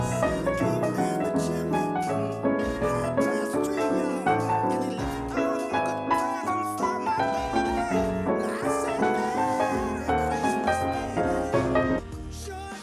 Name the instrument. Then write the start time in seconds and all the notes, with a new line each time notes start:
upright piano
Already playing: B1 B4 D#5 G#5
0.12 E5
0.23 E3 F#3 G#3 C#4 D#4 D#5
0.46 C#5
0.60 B1 D#3 G#4 B4 E5
0.83 D#5
0.97 E3 F#3 G#3 C#4 D#4 F#5
1.20 G#4 B4 E5
1.34 E2 G#3
1.70 E3 F#3 G#3 D4 G#5
1.95 F#5
2.07 A1 G#4 C#5 E5
2.43 G#3 A3 B3 C#4 E4 G#4 C#5
2.81 E1 G#4 B4 D5
3.04 E5
3.17 G#3 A3 B3 C#4 E4 G#4 C#5
3.53 D2 F#4 A4 D5
3.77 A4 C5 E5
3.90 F#3 B3 C4 D4 E4
4.26 A1 A2 A4 C5 F#5
4.49 C5 F#5 A5
4.62 F#3 B3 C4 D4 E4
4.98 C#2 C#3
5.34 B3 C#4 E4 G#4 B4 E5
5.71 G#1 B4 G#5
5.75 E5
6.07 B3 C#4 E4 E5 G#5 B5
6.43 G#2 C#6
6.47 F#5
6.79 G#3 B3 F#4 B5
7.06 A5
7.17 C#2 B4 E5 G5
7.53 A3 B3 C#4 F4 G5
7.77 F5
7.90 F#2 G#4 A4 E5
8.26 G#3 A3 B3 E4 F#4 A4 C#5
8.62 C#2 A4 D5
8.66 G#4
8.88 E5
8.98 G#3 A3 B3 E4 F#4 A4 F#5
9.03 B4
9.34 G#2 C4 C5 F#5 A5
9.60 C5 D#5 G#5
9.71 G#3 A3 C4 F#4
10.08 D#2 A4 C5 F#5
10.31 G#5
10.43 G#3 A3 C4 F#4 G#5
10.67 C5 D#5 G5
10.81 C#2
11.16 F3 C4 C#4 D#4 G#4 C5 F5
11.53 G#1 C3 F4 G#4 C#5
11.65 D5
11.75 G#4 C5 D#5
11.89 F3 C4 C#4 D#4